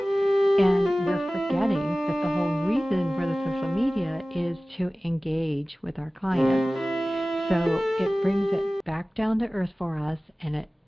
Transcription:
0.03 G4
0.86 F4
1.07 D4
1.28 E4
1.49 C4
1.75 D4
2.76 C4
6.34 C3 C4
6.79 E4
7.66 A4
8.06 G4

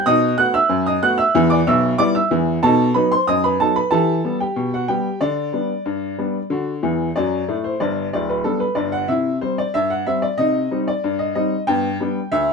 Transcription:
0.06 B2 D#4 D#5 D#6
0.38 A3 B3 F#4 F#5 F#6
0.54 E5 E6
0.69 F#2
0.86 D#5 D#6
1.03 A3 B3 F#4 F#5 F#6
1.18 E5 E6
1.35 E2 E3
1.50 D5 D6
1.67 B1 B2 E5 E6
1.98 G3 B3 E4 D5 D6
2.15 E5 E6
2.31 E2 E3
2.63 B2 D#4 A4 A5
2.94 F#3 B3 D#4 B4 B5
3.12 C5 C6
3.27 F#2 D#5 D#6
3.44 B4 B5
3.60 F#3 B3 D#4 A4 A5
3.76 B4 B5
3.91 E3 G4 A4 A5
4.24 G3 B3
4.40 G4 G5
4.56 B2
4.74 F#4 F#5
4.88 G3 B3 G4 G5
5.21 D3 D4 D5
5.53 G3 B3 D4
5.86 G2
6.18 G3 B3 D4
6.50 D3 F#4
6.83 E2 E3
7.16 F#2 F#3 D5
7.48 A2 A3
7.64 C5
7.80 G1 G2 D5
8.13 D1 D2 D5
8.29 B4
8.44 G3 B3 D4 A4
8.60 B4
8.75 G1 G2 D5
8.92 F#5
9.08 C3 E4 E5
9.41 G3 C4 C5
9.58 D5
9.74 G2 E5
9.90 F#5
10.06 G3 C4 E5
10.22 D5
10.38 C3 D#4 D#5
10.71 G3 C4 D#4
10.88 D5
11.04 G2
11.19 D#5
11.35 G3 C4 D#4 D#5
11.67 G2 B3 G5
12.00 G3 B3 D4
12.32 D2 E5

